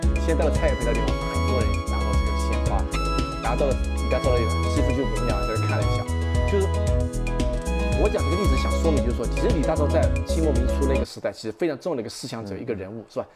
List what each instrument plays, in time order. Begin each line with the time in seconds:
0.03 analog synth bass C#2, twelve-string acoustic guitar C#3, harmonium E3 C#4 G#4, kick, closed hi-hat, cabasa
0.16 twelve-string acoustic guitar E3, closed hi-hat, cabasa, claves
0.29 cabasa
0.42 twelve-string acoustic guitar G#3, closed hi-hat, cabasa
0.55 twelve-string acoustic guitar C#3, violin B5, kick, closed hi-hat, cabasa
0.68 closed hi-hat, cabasa
0.81 analog synth bass G#1, cabasa
0.95 twelve-string acoustic guitar E3, closed hi-hat, cabasa, claves
1.08 twelve-string acoustic guitar C#3, violin C#6, kick, snare, cabasa
1.21 twelve-string acoustic guitar E3, closed hi-hat, cabasa
1.34 analog synth bass E2, cabasa
1.48 twelve-string acoustic guitar G#3, cabasa
1.61 twelve-string acoustic guitar C#3, kick, closed hi-hat, cabasa
1.74 closed hi-hat, cabasa, claves
1.87 analog synth bass C#2, violin C#6, cabasa
2.00 twelve-string acoustic guitar E3, cabasa
2.13 twelve-string acoustic guitar C#3, kick, closed hi-hat, cabasa
2.27 twelve-string acoustic guitar E3, closed hi-hat, cabasa
2.40 cabasa
2.53 twelve-string acoustic guitar G#3, closed hi-hat, cabasa, claves
2.66 twelve-string acoustic guitar C#3, kick, closed hi-hat, cabasa
2.79 closed hi-hat, cabasa
2.92 analog synth bass G#1, violin E6, cabasa
3.05 twelve-string acoustic guitar E3, closed hi-hat, cabasa
3.19 twelve-string acoustic guitar C#3, kick, snare, closed hi-hat, cabasa
3.32 twelve-string acoustic guitar E3, closed hi-hat, cabasa
3.45 analog synth bass G#1, violin G#5, cabasa
3.58 twelve-string acoustic guitar G#3, cabasa
3.71 analog synth bass C#2, twelve-string acoustic guitar C#3, kick, closed hi-hat, cabasa
3.84 closed hi-hat, cabasa
3.98 violin C#6, cabasa
4.11 twelve-string acoustic guitar E3, cabasa, claves
4.24 analog synth bass E2, twelve-string acoustic guitar B2, harmonium B3, kick, closed hi-hat, cabasa
4.37 twelve-string acoustic guitar E3, closed hi-hat, cabasa
4.50 cabasa
4.63 twelve-string acoustic guitar G#3, closed hi-hat, cabasa
4.66 closed hi-hat
4.70 closed hi-hat
4.73 closed hi-hat
4.76 twelve-string acoustic guitar B2, violin B5, kick, closed hi-hat, cabasa
4.83 closed hi-hat
4.86 closed hi-hat
4.90 closed hi-hat, cabasa, claves
5.03 analog synth bass E1
5.16 twelve-string acoustic guitar E3, violin E6, closed hi-hat, cabasa
5.29 twelve-string acoustic guitar B2, kick, snare, closed hi-hat, cabasa
5.43 twelve-string acoustic guitar E3, closed hi-hat, cabasa
5.56 analog synth bass G#2, cabasa
5.69 twelve-string acoustic guitar G#3, cabasa, claves
5.82 twelve-string acoustic guitar B2, violin C#6, kick, closed hi-hat, cabasa
5.95 closed hi-hat, cabasa
6.08 analog synth bass E2, violin B5, cabasa
6.21 twelve-string acoustic guitar E3, cabasa
6.34 twelve-string acoustic guitar B2, kick, closed hi-hat, cabasa
6.48 twelve-string acoustic guitar E3, closed hi-hat, cabasa, claves
6.61 cabasa
6.74 twelve-string acoustic guitar G#3, closed hi-hat, cabasa
6.87 twelve-string acoustic guitar B2, kick, closed hi-hat, cabasa
7.00 closed hi-hat, cabasa
7.03 cabasa
7.06 cabasa
7.08 cabasa
7.11 cabasa
7.13 analog synth bass E1, cabasa
7.27 twelve-string acoustic guitar E3, closed hi-hat, cabasa, claves
7.40 twelve-string acoustic guitar B2, kick, snare, closed hi-hat, cabasa
7.53 twelve-string acoustic guitar E3, closed hi-hat, cabasa
7.57 closed hi-hat
7.62 closed hi-hat
7.66 analog synth bass B1, violin G#5, cabasa
7.79 twelve-string acoustic guitar G#3, cabasa
7.92 twelve-string acoustic guitar B2, kick, closed hi-hat, cabasa
8.05 closed hi-hat, cabasa, claves
8.18 analog synth bass E2, violin C#6, cabasa
8.31 twelve-string acoustic guitar E3, cabasa
8.44 analog synth bass C#2, twelve-string acoustic guitar C#3, harmonium C#4, kick, closed hi-hat, cabasa
8.57 twelve-string acoustic guitar E3, closed hi-hat, cabasa, claves
8.71 marimba C#5, cabasa
8.84 twelve-string acoustic guitar G#3, closed hi-hat, cabasa
8.97 twelve-string acoustic guitar C#3, marimba C#5, kick, closed hi-hat, cabasa
9.10 closed hi-hat, cabasa
9.24 analog synth bass G#1, cabasa
9.37 twelve-string acoustic guitar E3, marimba C#5, closed hi-hat, cabasa, claves
9.50 twelve-string acoustic guitar C#3, kick, snare, cabasa
9.63 twelve-string acoustic guitar E3, marimba C#5, closed hi-hat, cabasa
9.76 analog synth bass E2, cabasa
9.90 twelve-string acoustic guitar G#3, cabasa
10.03 twelve-string acoustic guitar C#3, marimba C#5, kick, closed hi-hat, cabasa
10.16 closed hi-hat, cabasa, claves
10.29 analog synth bass C#2, marimba C#5, cabasa
10.33 cabasa
10.36 cabasa
10.39 cabasa
10.42 twelve-string acoustic guitar E3, cabasa
10.55 twelve-string acoustic guitar C#3, kick, closed hi-hat, cabasa
10.68 twelve-string acoustic guitar E3, marimba C#5, closed hi-hat, cabasa
10.82 cabasa
10.94 twelve-string acoustic guitar G#3, marimba C#5, closed hi-hat, cabasa, claves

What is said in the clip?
先到了蔡元培的地方，很多人，然后这个鲜花很多，然后到了李大钊的地方，几乎就我们两个在那看了一下。就是我讲这个例子想说明，就是说，其实李大钊在清末民初那个时代，其实非常重要的一个思想者，一个人物，是吧？